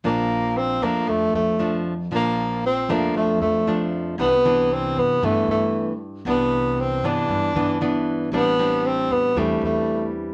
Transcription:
0.04 A#1 A#2 F3 A#3 D4
0.58 C4
0.82 F2 F3 A3 A#3 D4
1.07 F2 A3
1.33 F2 A3
1.59 F3 A3 D4
2.11 A#1 A#2 F3 D4
2.15 A#3
2.66 C4
2.88 F2 F3 A3 A#3 D4
3.14 F2 A3
3.40 F2 A3
3.67 F3 A3 D4
4.18 C2 C3 E3 B3 D4
4.45 E3 B3 D4
4.73 C4
4.96 G2 B3
5.22 G2 E3 A3 B3 D4
5.47 G2 A3
6.25 C2 C3 E3 B3 D4
6.30 B3
6.80 C4
7.02 G2 E3 B3 D4
7.06 D4
7.28 G2
7.54 G2 E3 B3 D4
7.81 E3 B3 D4
8.32 A1 A2 G3 B3 C4 D4
8.59 G3 C4 D4
8.87 C4
9.09 E2 B3
9.35 E2 E3 G3 A3 C4 D4
9.61 E2 A3

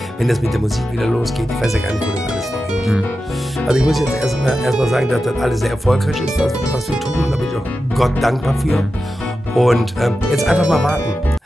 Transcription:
0.08 A3 C#4 F#4
0.18 C#2 C#3 E3 A3 C#4 F#4
0.44 C#3 E3 A3 C#4 F#4
0.70 B1 B2 F#3 A3 D#4 F#4
0.97 B2 F#3 A3 D#4 F#4
1.10 A3 D#4 F#4
1.22 F#1 B2 F#3 A3 D#4 F#4
1.49 B2 F#3 A3 D#4 F#4
1.64 B4
1.74 E2 E3 B3 D#4 G#4
1.89 D#5
2.00 E3 B3 D#4 G#4 E5
2.16 B3 D#4 G#4 F#5
2.25 B1 E3 B3 D#4 G#4
2.29 E5
2.42 D#5
2.52 E3 B3 D#4 G#4
2.69 A#4
2.76 F#2 C#3 E3 A#3 C#4 F#4
3.03 C#3 E3 A#3 C#4 F#4
3.18 A#3 C#4 F#4
3.27 C#2 C#3 E3 A#3 C#4 F#4
3.55 C#3 E3 A#3 C#4 F#4
3.70 A4
3.79 B1 B2 F#3 A3 D#4 F#4
3.95 B4
4.05 B1 B2 F#3 A3 D#4 F#4 C#5
4.21 A3 D#4 F#4 B4
4.30 C#2 B2 F#3 A3 D#4 F#4
4.48 A4
4.56 D#2 B2 F#3 A3 D#4 F#4
4.73 G#4
4.82 E2 E3 G#3 B3 E4 G#4
5.09 E3 G#3 B3 E4 G#4
5.24 B3 E4 G#4
5.34 B1 E3 G#3 B3 E4 G#4
5.61 E3 G#3 B3 E4 G#4
5.84 G2 G3 B3 D4 A4
6.09 F#2 G3 B3 D4 A4
6.13 A4
6.27 D5
6.35 E2 G3 B3 D4 A4 C#5
6.54 B4
6.62 D2 G3 B3 D4 A4
6.77 muted upright bass stroke
6.88 E2 E3 B3 C#4 G#4
6.92 G#4
7.05 B4
7.13 C#2 E3 B3 C#4 G#4
7.39 B1 E3 B3 C#4 G#4
7.65 G#1 E3 B3 C#4 G#4
7.90 F#1 C#3 E3 A#3 C#4 F#4
8.15 A#1 C#3 E3 A#3 C#4 F#4
8.30 muted upright bass stroke
8.41 C#2 C#3 E3 A#3 C#4 F#4
8.68 F2 C#3 E3 A#3 C#4 F#4
8.94 F#2 B2 F#3 A3 D#4 F#4
9.19 A2 B2 F#3 A3 D#4 F#4
9.44 G#2 B2 F#3 A3 D#4 F#4
9.70 F#2 B2 F#3 A3 D#4 F#4
9.95 G2 G3 B3 D4 A4
10.21 A2 G3 B3 D4 A4
10.38 D5
10.45 G2 G3 B3 D4 A4 C#5
10.63 B4
10.71 F#2 G3 B3 D4 A4
10.89 D5
10.96 E2 E3 B3 D4 G#4
11.23 D2 E3 B3 D4 G#4

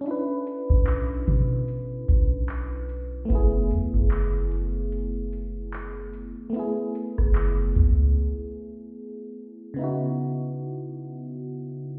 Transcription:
0.01 C#4 D4
0.06 E4, closed hi-hat
0.11 B4
0.47 closed hi-hat
0.70 B1, kick
0.86 clap, closed hi-hat
1.27 B2, kick, closed hi-hat
1.68 closed hi-hat
2.08 B1, kick, closed hi-hat
2.49 clap, closed hi-hat
2.89 closed hi-hat
3.25 A3 B3
3.30 F#1 E4, kick, closed hi-hat
3.35 G#4
3.71 F#2, closed hi-hat
3.94 F#1, kick
4.11 clap, closed hi-hat
4.51 closed hi-hat
4.92 closed hi-hat
5.33 closed hi-hat
5.73 clap, closed hi-hat
6.13 closed hi-hat
6.50 A3 B3
6.54 E4, closed hi-hat
6.59 G#4
6.95 closed hi-hat
7.18 F#1, kick, cross-stick
7.35 clap, closed hi-hat
7.76 C#2, kick, closed hi-hat
9.74 C#3 B3
9.79 D#4 E4
9.84 F#4

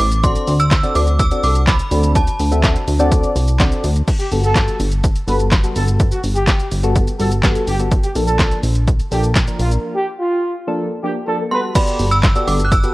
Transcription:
0.00 A1 D6, open hi-hat, shaker
0.12 closed hi-hat, shaker
0.23 C4 D4 F#4 A4 D5 C6, kick, closed hi-hat, shaker
0.36 closed hi-hat, shaker
0.48 D2, open hi-hat, shaker
0.60 E6, closed hi-hat, shaker
0.71 kick, snare, clap, closed hi-hat, shaker
0.83 C4 D4 F#4 A4 D5, closed hi-hat, shaker
0.96 D2 D6, open hi-hat, shaker
1.07 closed hi-hat, shaker
1.20 E6, kick, closed hi-hat, shaker
1.31 C4 D4 F#4 A4 D5, closed hi-hat, shaker
1.44 C2 D6, open hi-hat, shaker
1.55 closed hi-hat, shaker
1.67 B5, kick, snare, clap, closed hi-hat, shaker
1.80 closed hi-hat, shaker
1.91 D2 C4 D4 F#4 A4 D5, open hi-hat, shaker
2.04 closed hi-hat, shaker
2.16 A5, kick, closed hi-hat, shaker
2.28 closed hi-hat, shaker
2.40 D2, open hi-hat, shaker
2.51 C4 D4 F#4 A4 E5, closed hi-hat, shaker
2.63 kick, snare, clap, closed hi-hat, shaker
2.76 closed hi-hat, shaker
2.88 D2, open hi-hat, shaker
2.99 C4 D4 F#4 A4 D5, closed hi-hat, shaker
3.12 kick, closed hi-hat, shaker
3.23 closed hi-hat, shaker
3.36 C2, open hi-hat, shaker
3.47 closed hi-hat, shaker
3.59 C4 D4 F#4 A4 D5, kick, snare, clap, closed hi-hat, shaker
3.72 closed hi-hat, shaker
3.84 D2, open hi-hat, shaker
3.96 closed hi-hat, shaker
4.08 kick, closed hi-hat, crash, shaker
4.20 G4, closed hi-hat, shaker
4.31 G1 G3 B3 F#4 A4, open hi-hat, shaker
4.43 A4, closed hi-hat, shaker
4.55 kick, snare, clap, closed hi-hat, shaker
4.68 closed hi-hat, shaker
4.80 G1, open hi-hat, shaker
4.91 closed hi-hat, shaker
5.04 kick, closed hi-hat, shaker
5.15 closed hi-hat, shaker
5.27 G1 G3 B3 F#4 A4 B4, open hi-hat, shaker
5.39 closed hi-hat, shaker
5.51 kick, snare, clap, closed hi-hat, shaker
5.63 G3 B3 F#4 A4, closed hi-hat, shaker
5.75 G1 A4, open hi-hat, shaker
5.87 closed hi-hat, shaker
6.00 kick, closed hi-hat, shaker
6.11 F#4, closed hi-hat, shaker
6.24 G1, open hi-hat, shaker
6.35 G4, closed hi-hat, shaker
6.47 kick, snare, clap, closed hi-hat, shaker
6.60 closed hi-hat, shaker
6.72 G1, open hi-hat, shaker
6.83 G3 B3 F#4 A4, closed hi-hat, shaker
6.96 kick, closed hi-hat, shaker
7.07 closed hi-hat, shaker
7.19 G1 G3 B3 F#4 A4, open hi-hat, shaker
7.31 closed hi-hat, shaker
7.43 G3 B3 F#4 A4, kick, snare, clap, closed hi-hat, shaker
7.55 closed hi-hat, shaker
7.67 G1 G4, open hi-hat, shaker
7.79 G3 B3 F#4 A4, closed hi-hat, shaker
7.92 kick, closed hi-hat, shaker
8.03 G4, closed hi-hat, shaker
8.15 A#1 F3 A#3 D4 A4, open hi-hat, shaker
8.28 A4, closed hi-hat, shaker
8.39 kick, snare, clap, closed hi-hat, shaker
8.52 closed hi-hat, shaker
8.63 A#1, open hi-hat, shaker
8.75 closed hi-hat, shaker
8.88 kick, closed hi-hat, shaker
8.99 closed hi-hat, shaker
9.11 A#1 F3 A#3 D4 G4 A4, open hi-hat, shaker
9.23 closed hi-hat, shaker
9.35 kick, snare, clap, closed hi-hat, shaker
9.47 F3 A#3 D4 A#4, closed hi-hat, shaker
9.59 A#1 F4, open hi-hat, shaker
9.72 closed hi-hat, shaker
9.95 G4
10.20 F4
10.67 F3 A#3 D4 A4
11.03 F3 A#3 D4 G4
11.27 F3 A#3 D4 A4
11.52 G3 B3 F#4 A4 B4 C6
11.75 B3 F#4 G4 A4 D5 B5, kick, closed hi-hat, crash, shaker
11.87 closed hi-hat, shaker
11.99 G1, open hi-hat, shaker
12.11 E6, closed hi-hat, shaker
12.23 kick, snare, clap, closed hi-hat, shaker
12.35 B3 F#4 G4 A4 D5, closed hi-hat, shaker
12.47 G1 D6, open hi-hat, shaker
12.59 closed hi-hat, shaker
12.65 F#6
12.72 E6, kick, closed hi-hat, shaker
12.83 B3 F#4 G4 A4 B4, closed hi-hat, shaker

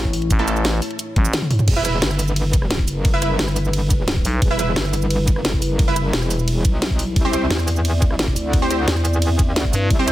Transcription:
Already playing: A1 A3 E4 C#5
0.05 kick
0.13 open hi-hat
0.22 closed hi-hat
0.31 A1, kick, closed hi-hat, shaker
0.39 A3 E4 A4, closed hi-hat
0.48 A3 E4 A4, cross-stick, closed hi-hat, shaker
0.56 shaker
0.65 snare, closed hi-hat, shaker
0.73 cross-stick
0.82 open hi-hat, shaker
0.91 closed hi-hat
0.99 closed hi-hat, shaker
1.16 A1, kick, closed hi-hat, high tom
1.25 shaker
1.33 snare, closed hi-hat, mid tom, shaker
1.42 mid tom
1.51 mid tom, open hi-hat
1.59 closed hi-hat, mid tom, shaker
1.68 E1 G3 E4 B4, kick, closed hi-hat, ride, crash
1.76 E4 B4 E5
1.85 E4 B4 E5, cross-stick, closed hi-hat, shaker
2.02 G1, snare, closed hi-hat, ride
2.11 cross-stick, shaker
2.19 open hi-hat, shaker
2.28 shaker
2.36 closed hi-hat, ride
2.53 kick, closed hi-hat, shaker
2.62 cross-stick
2.71 snare, closed hi-hat, ride
2.79 kick
2.88 F#1, open hi-hat, shaker
3.05 kick, closed hi-hat, ride
3.13 E4 B4 E5
3.22 E4 B4 E5, cross-stick, closed hi-hat, shaker
3.39 G1, snare, closed hi-hat, ride
3.48 cross-stick, shaker
3.56 open hi-hat, shaker
3.65 shaker
3.73 closed hi-hat, ride
3.91 kick, closed hi-hat, shaker
4.08 snare, closed hi-hat, ride
4.16 kick
4.25 B1, open hi-hat, shaker
4.42 E1, kick, closed hi-hat, ride
4.51 E4 B4 E5
4.59 E4 B4 E5, cross-stick, closed hi-hat, shaker
4.76 G1, snare, closed hi-hat, ride
4.85 cross-stick, shaker
4.93 open hi-hat, shaker
5.02 shaker
5.11 closed hi-hat, ride
5.28 kick, closed hi-hat, shaker
5.36 F#1, cross-stick
5.45 snare, closed hi-hat, ride
5.53 kick
5.62 F#1, open hi-hat, shaker
5.79 kick, closed hi-hat, ride
5.88 E4 B4 E5
5.96 cross-stick, closed hi-hat, shaker
6.13 E1, snare, closed hi-hat, ride
6.22 cross-stick, shaker
6.31 open hi-hat, shaker
6.39 shaker
6.48 closed hi-hat, ride
6.65 B1, kick, closed hi-hat, shaker
6.82 snare, closed hi-hat, ride
6.91 kick
6.99 open hi-hat, shaker
7.16 C2 C4 D5, kick, closed hi-hat, ride
7.25 C4 G4 C5
7.33 C4 G4 C5, cross-stick, closed hi-hat, shaker
7.50 E2, snare, closed hi-hat, ride
7.59 cross-stick, shaker
7.68 open hi-hat, shaker
7.76 shaker
7.85 closed hi-hat, ride
8.02 kick, closed hi-hat, shaker
8.11 cross-stick
8.19 snare, closed hi-hat, ride
8.28 kick
8.36 D2, open hi-hat, shaker
8.53 kick, closed hi-hat, ride
8.62 C4 G4 C5
8.71 C4 G4 C5, cross-stick, closed hi-hat, shaker
8.88 E2, snare, closed hi-hat, ride
8.96 cross-stick, shaker
9.05 open hi-hat, shaker
9.13 shaker
9.22 closed hi-hat, ride
9.39 kick, closed hi-hat, shaker
9.48 D#2
9.56 snare, closed hi-hat, ride
9.65 kick
9.73 G2, open hi-hat, shaker
9.90 C2, kick, closed hi-hat, ride
9.99 C4 G4 C5
10.08 C4 G4 C5, cross-stick, closed hi-hat, shaker

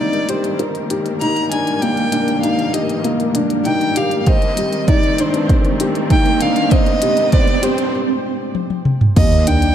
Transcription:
Already playing: D#3 G3 A#3 C4 D4 A#4, riser
0.00 D#4 D5
0.13 closed hi-hat
0.29 G4 C5, closed hi-hat
0.44 G2, closed hi-hat
0.59 A#4, closed hi-hat
0.75 closed hi-hat
0.90 D#2 G4, closed hi-hat
1.06 closed hi-hat
1.21 D#4 A#5, closed hi-hat
1.36 closed hi-hat
1.52 D4 G#5, closed hi-hat
1.67 closed hi-hat
1.82 A#3 G5, closed hi-hat
1.97 closed hi-hat
2.12 D4, closed hi-hat
2.27 D#2, closed hi-hat
2.43 D#4 F5, closed hi-hat
2.59 closed hi-hat
2.73 G4 D#5, closed hi-hat
2.89 G2, closed hi-hat
3.04 A#3, closed hi-hat
3.20 closed hi-hat
3.35 D4, closed hi-hat
3.50 closed hi-hat
3.65 D#4 G5, closed hi-hat
3.81 closed hi-hat
3.96 G4 F5, closed hi-hat
4.11 closed hi-hat
4.20 F5
4.26 D#2 D#3 C5 D#5, kick, closed hi-hat
4.42 closed hi-hat
4.46 C4
4.57 G4, closed hi-hat
4.73 closed hi-hat
4.88 D#4 D5, kick, closed hi-hat
5.03 closed hi-hat
5.18 D4 C5, closed hi-hat
5.34 G2, closed hi-hat
5.49 C5, kick, closed hi-hat
5.65 closed hi-hat
5.80 D#2 G4, closed hi-hat
5.95 closed hi-hat
6.10 D#4 G5, kick, closed hi-hat
6.26 closed hi-hat
6.41 D4 F5, closed hi-hat
6.56 closed hi-hat
6.71 C5 D#5, kick, closed hi-hat
6.86 closed hi-hat
7.02 G4, closed hi-hat
7.17 D#2, closed hi-hat
7.32 C5 D5, kick, closed hi-hat
7.47 closed hi-hat
7.63 G4 C5, closed hi-hat
7.78 G2, closed hi-hat
8.55 high tom
8.70 high tom
8.85 mid tom
9.01 mid tom
9.16 D#2 A#3 D#5, kick, closed hi-hat, crash, sub drop
9.32 closed hi-hat
9.42 A#3
9.47 D4 G5, closed hi-hat
9.62 closed hi-hat

